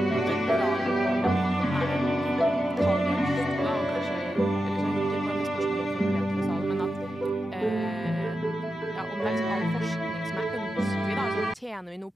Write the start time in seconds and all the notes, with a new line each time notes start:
Already playing: G2 G3 B3 E4 F#4 B4 C#5 D5 F#5
0.10 G3 D4 E5
0.29 E4
0.48 C#4 F#4 G4 B4 E5
0.67 G4
0.86 B3 E4 B4
1.04 E5
1.24 F#2 D4 B4 F#5
1.43 B5
1.62 C#3 C#4 D5
1.81 B4
2.01 B3 F#4
2.19 F#5
2.38 B4 E5
2.58 D5
2.77 F#2 D4 B4 D5
2.97 D5
3.17 C#3 F#4 B5
3.37 B4
3.56 D4 E4 F#4 C#5 F#5
3.75 D5
3.95 B4
4.15 B5
4.35 G2 B3 D4 G4 B4
4.56 G5
4.76 D3 B4
4.96 G4
5.19 G4
5.38 D5
5.57 G4 B4
5.78 B4
5.99 G2 G4
6.20 B4
6.41 D3 G5
6.61 G4
6.81 G4 D5
7.01 B4
7.21 G4 B4
7.43 G5
7.61 A2 A3 E4 A4
7.83 A5
8.04 E3 C#5
8.24 A4
8.43 E4 A4
8.63 E5
8.82 A4
9.03 C#5
9.20 A2 F#4 A4 C#5
9.42 C#5
9.60 E3 E4 A5
9.80 A4
10.00 E4 E5
10.19 C#5
10.38 A4
10.57 A5
10.76 G2 B3 E4 G4 B4 F#5
10.96 E5
11.16 G3 G4
11.35 E4 A4